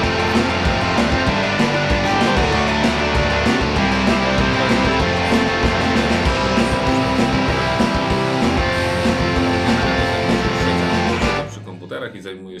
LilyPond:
<<
  \new Staff \with { instrumentName = "Lead electric guitar" } { \time 4/4 \key c \lydian \tempo 4 = 193 <a a'>4 r2 <d' d''>8 <c' c''>8 | <e' e''>8. <d' d''>8. <d' d''>4 <g' g''>4 <fis' fis''>8~ | <fis' fis''>8 <e' e''>4 <d' d''>2 r8 | r4 <e' e''>8 <d' d''>8 <c' c''>4 <b b'>8 <a a'>8~ |
<a a'>2. r4 | r1 | r1 | r1 |
r1 | r1 | }
  \new Staff \with { instrumentName = "Overdriven electric guitar" } { \time 4/4 \key c \lydian <f, c f a c'>8 <f, c f a c'>8 <f, c f a c'>8 <f, c f a c'>8 <f, c f a c'>8 <f, c f a c'>8 <f, c f a c'>8 <f, c f a c'>8 | <g, d g b d'>8 <g, d g b d'>8 <g, d g b d'>8 <g, d g b d'>8 <g, d g b d'>8 <g, d g b d'>8 <g, d g b d'>8 <d fis a d'>8 | <d fis a d'>8 <d fis a d'>8 <d fis a d'>8 <d fis a d'>8 <d fis a d'>8 <d fis a d'>8 <d fis a d'>8 <d fis a d'>8 | <c g c' e'>8 <c g c' e'>8 <c g c' e'>8 <c g c' e'>8 <c g c' e'>8 <c g c' e'>8 <c g c' e'>8 <c g c' e'>8 |
<f a c' f'>8 <f a c' f'>8 <f a c' f'>8 <f a c' f'>8 <f a c' f'>8 <f a c' f'>8 <f a c' f'>8 <f a c' f'>8 | <c e g c' e'>1 | <c e g c' e'>2.~ <c e g c' e'>8 <f a c' f'>8~ | <f a c' f'>2.~ <f a c' f'>8 <f a c' f'>8~ |
<f a c' f'>2.~ <f a c' f'>8 r8 | <g, d g b d' g'>8 r2. r8 | }
  \new Staff \with { instrumentName = "Distorted electric guitar" } { \clef bass \time 4/4 \key c \lydian <f, c f a c' f'>8 <f, c f a c' f'>8 <f, c f a c' f'>8 <f, c f a c' f'>8 <f, c f a c' f'>8 <f, c f a c' f'>8 <f, c f a c' f'>8 <f, c f a c' f'>8 | <g, d g b d'>8 <g, d g b d'>8 <g, d g b d'>8 <g, d g b d'>8 <g, d g b d'>8 <g, d g b d'>8 <g, d g b d'>8 <d fis a d'>8 | <d fis a d'>8 <d fis a d'>8 <d fis a d'>8 <d fis a d'>8 <d fis a d'>8 <d fis a d'>8 <d fis a d'>8 <d fis a d'>8 | <c g c' e'>8 <c g c' e'>8 <c g c' e'>8 <c g c' e'>8 <c g c' e'>8 <c g c' e'>8 <c g c' e'>8 <c g c' e'>8 |
<f, c f a c'>8 <f, c f a c'>8 <f, c f a c'>8 <f, c f a c'>8 <f, c f a c'>8 <f, c f a c'>8 <f, c f a c'>8 <f, c f a c'>8 | <c e g c' e'>2.~ <c e g c' e'>8 <c e g c' e'>8 | <c e g c' e'>2.~ <c e g c' e'>8 <f a c' f'>8~ | <f a c' f'>2. <f a c' f'>8 <f a c' f'>8~ |
<f a c' f'>2. <f a c' f'>8 r8 | <g, d g b d'>8 r2. r8 | }
  \new Staff \with { instrumentName = "Distorted electric guitar" } { \clef bass \time 4/4 \key c \lydian r1 | <g, d g>2~ <g, d g>8 <g, d g>8 <g, d g>8 <d a d'>8~ | <d a d'>2 <d a d'>8 <d a d'>4 r8 | <c g c'>2~ <c g c'>8 <c g c'>8 <c g c'>4 |
<f, c f>2~ <f, c f>8 <f, c f>8 <f, c f>4 | r1 | r1 | r1 |
r1 | r1 | }
  \new Staff \with { instrumentName = "Picked electric bass" } { \clef bass \time 4/4 \key c \lydian f,,4 f,,8 f,,8 f,,8 f,,8 d,8 f,,8 | g,,4 g,,4 g,,8 g,,8 g,,8 d,8 | d,4 d,8 d,8 d,8 d,8 c8 d,8 | c,4 c,4 c,8 c,8 c,8 c,8 |
f,,4 f,,8 f,,8 f,,8 f,,8 d,8 f,,8 | c,8 c,8 c,8 c,8 c8 c,8 c,8 g,8 | c,4 g,8 g,8 c4 e,8 f,,8 | f,,8 f,,8 f,,8 f,,8 f,8 f,,8 f,,8 c,8 |
f,,4 c,8 c,8 f,4 f,,8 f,,8 | g,,8 r2. r8 | }
  \new DrumStaff \with { instrumentName = "Drums" } \drummode { \time 4/4 <cymc bd>8 cymc8 <cymc sn>8 cymc8 <cymc bd>8 cymc8 <cymc sn>8 <cymc bd>8 | <cymc bd>8 cymc8 <cymc sn>8 cymc8 <cymc bd>8 cymc8 <cymc sn>8 <cymc bd>8 | cymc8 cymc8 <cymc sn>8 cymc8 <cymc bd>8 cymc8 <cymc sn>8 <cymc bd>8 | <cymc bd>8 cymc8 <cymc sn>8 cymc8 <cymc bd>8 cymc8 <cymc sn>8 <cymc bd>8 |
<cymc bd>8 cymc8 <cymc sn>8 cymc8 <bd sn>8 sn8 sn8 sn8 | <cymc bd>4 <hho sn>8 bd8 <hho bd>4 <hho sn>8 bd8 | <hho bd>4 <hho sn>8 bd8 <hho bd>4 <hho sn>8 bd8 | hho4 <hho sn>8 bd8 <hho bd>4 <hho sn>8 bd8 |
<hho bd>4 <hho sn>8 bd8 <hho bd>4 sn8 sn8 | <cymc bd sn>4 r4 r4 r4 | }
>>